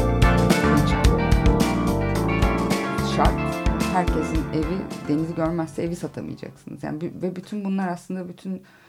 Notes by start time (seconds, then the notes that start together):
Already playing: A#1 F3 A#3 C4 D4 A4 C5 F5 A5 D6
0.09 muted clean electric guitar stroke
0.22 A#1 F3 A3 A#3 C4 D4 F4 A4 D5, kick, closed hi-hat
0.37 muted clean electric guitar stroke, snare
0.50 C4 D4 A4, snare, closed hi-hat
0.63 D2 A3 D4 F4 D5, muted clean electric guitar stroke
0.77 G1, muted clean electric guitar stroke, closed hi-hat
0.91 F1 C4 D4 A4
1.04 E1 G3 A#3 D4 E4 A#4 E5 G5, muted clean electric guitar stroke, kick, closed hi-hat
1.18 D4 G4 A#4
1.32 E1 D4 G4 A#4, kick, closed hi-hat
1.46 G3 A#3 D4 E4 A4, muted clean electric guitar stroke, kick
1.60 A#1 D4 G4 A#4, snare, closed hi-hat
1.74 muted clean electric guitar stroke
1.87 G1 G3 A#3 D4 E4 A#4, muted clean electric guitar stroke, closed hi-hat
2.01 D4 G4 A#4
2.14 A1 G3 C#4 E4 F4 A4 G5 A5 C#6, muted clean electric guitar stroke, closed hi-hat
2.29 F4 G4 C#5
2.42 A#1 G3 C#4 E4 F4 G4 A4 C#5, kick, closed hi-hat
2.56 muted clean electric guitar stroke, snare
2.70 F4 G4 C#5, snare, closed hi-hat
2.83 G3 C#4 F4 C#5, muted clean electric guitar stroke
2.98 C#2, muted clean electric guitar stroke, closed hi-hat
3.11 F4 G4 C#5
3.25 D2 F3 C4 D4 E4 A4 C5 E5 D6, muted clean electric guitar stroke, kick, closed hi-hat
3.38 F4 C5 E5
3.52 F4 C5 E5, closed hi-hat
3.66 D2 F3 C4 D4 E4 A4, muted clean electric guitar stroke, kick
3.80 F4 C5 E5, snare, closed hi-hat
3.94 muted clean electric guitar stroke
4.07 E2 F3 C4 D4 E4 A4, muted clean electric guitar stroke, kick, closed hi-hat
4.21 F4 C5 E5
4.35 D2, muted clean electric guitar stroke, kick, closed hi-hat
4.49 muted clean electric guitar stroke
4.62 D2 F3 A3 C4 D4 E4 F4 C5 E5, kick, closed hi-hat
4.76 muted clean electric guitar stroke
4.90 F4 C5 E5, snare, closed hi-hat
5.03 F2 A3 C4 F4 C5, muted clean electric guitar stroke
5.17 G1, muted clean electric guitar stroke, closed hi-hat
5.31 F1 F4 C5 E5
5.45 G1 G3 B3 D4 F4 A4 G5 B5, kick, closed hi-hat
5.59 F4 A4 B4
5.73 G1 F4 A4 B4, closed hi-hat
5.86 G3 B3 D4 F4 G4, muted clean electric guitar stroke, kick
5.99 F1 F4 A4 B4, snare, closed hi-hat
6.14 muted clean electric guitar stroke
6.27 A1 G3 B3 D4 F4 G4, muted clean electric guitar stroke, open hi-hat
6.41 F4 A4 B4
6.54 G1, muted clean electric guitar stroke, closed hi-hat
6.68 muted clean electric guitar stroke
6.82 A1 F3 G3 B3 D4 F4 G4 A4 B4, kick, closed hi-hat
6.96 muted clean electric guitar stroke, snare
7.10 F4 A4 B4, snare
7.24 F3 B3 D4 B4, muted clean electric guitar stroke
7.38 F1, muted clean electric guitar stroke, snare
7.51 F4 A4 B4, snare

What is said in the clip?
e, şey çıkıyor. E, şart. E, herkesin evi denizi görmezse evi satamayacaksınız. Yani ve bütün bunlar aslında bütün